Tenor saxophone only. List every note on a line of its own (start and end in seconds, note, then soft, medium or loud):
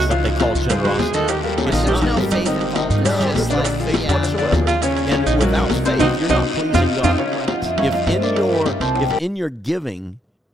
0.69 0.83 F4 medium
0.83 1.01 F#4 medium
0.99 1.15 G#4 loud
1.14 1.31 A4 loud
1.29 1.43 G4 loud
1.43 1.60 A#3 medium
1.58 1.72 C#4 medium
1.73 1.86 F4 medium
1.88 1.97 G4 medium
2.32 2.48 D#4 medium
2.46 2.89 C4 medium
2.90 3.04 D#4 medium
4.67 4.84 F4 loud
4.83 5.26 C#4 medium
5.26 5.35 D#4 loud
6.00 6.07 D#4 loud
6.31 6.37 D#4 loud
6.75 6.81 F4 loud
7.04 7.11 F4 loud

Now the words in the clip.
they what they call generosity. Right. It's there's not, no faith involved. It's no, just there's like no faith yeah. whatsoever. And without faith, you're not pleasing God. Right. If in your if in your giving,